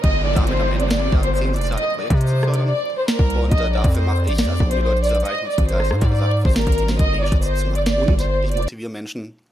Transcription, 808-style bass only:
\new Staff \with { instrumentName = "808-style bass" } { \clef bass \time 4/4 \key ees \lydian \tempo 4 = 138 g,,8. g,,4.~ g,,16 g,,4 f,,8 | r8. c4. r4 c,8. | bes,,8. f,4 a,,16. f,16. bes,,4. | r8. aes,,8. aes,16 aes,4 aes,,8 aes,,8. |
g,,8. g,,4.~ g,,16 g,,4 f,,8 | }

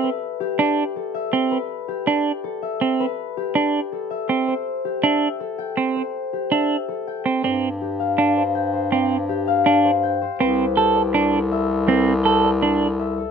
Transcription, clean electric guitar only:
\new Staff \with { instrumentName = "Clean electric guitar" } { \time 4/4 \key c \major \tempo 4 = 162 r4. d'8 r4. c'8 | r4. d'8 r4. c'8 | r4. d'8 r4. c'8 | r4. d'8 r4. c'8 |
r4. d'8 r4. c'8 | c'8 r4. d'8 r4. | c'8 r4. d'8 r4. | c'8 r8 a'8 r8 d'8 r4. |
c'8 r8 a'8 r8 d'8 r4. | }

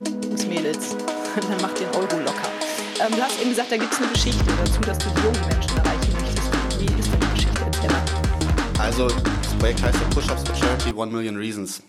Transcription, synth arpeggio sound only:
\new Staff \with { instrumentName = "Synth arpeggio sound" } { \clef bass \time 4/4 \key gis \minor \tempo 4 = 176 dis'8 gis8 gis8 dis'8 gis8 gis8 dis'8 gis8 | gis8 dis'8 gis8 gis8 dis'8 gis8 gis8 dis'8 | gis8 gis8 dis'8 gis8 r2 | r1 |
r1 | r1 | r1 | r1 | }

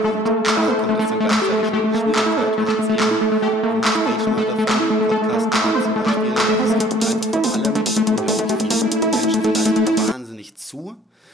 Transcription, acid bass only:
\new Staff \with { instrumentName = "Acid bass" } { \time 4/4 \key c \mixolydian \tempo 4 = 142 a16 r16 bes16 a16 r16 e'16 a16 r16 a16 a16 r16 a16 a16 r16 a16 a16 | a16 r16 bes16 a16 r16 e'16 a16 r16 a16 a16 r16 a16 a16 r16 a16 a16 | a16 r16 bes16 a16 r16 e'16 a16 r16 a16 a16 r16 a16 a16 r16 a16 a16 | a16 r16 bes16 a16 r16 e'16 a16 r16 a16 a16 a16 r16 a16 a16 c'16 bes16 |
a16 r16 bes16 a16 r16 e'16 a16 r16 a16 a16 r16 a16 a16 r16 a16 a16 | a16 r16 bes16 a16 r16 e'16 a16 r16 a16 a16 r16 a16 a16 r16 a16 a16 | }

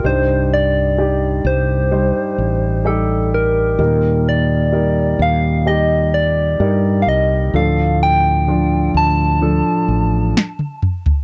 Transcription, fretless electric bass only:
\new Staff \with { instrumentName = "Fretless electric bass" } { \clef bass \time 4/4 \key c \dorian \tempo 4 = 64 c,4. c,8. r16 a,,4. | ees,4. ees,4. g,8 c,8 | d,4. d,8. r16 a,,8 r4 | }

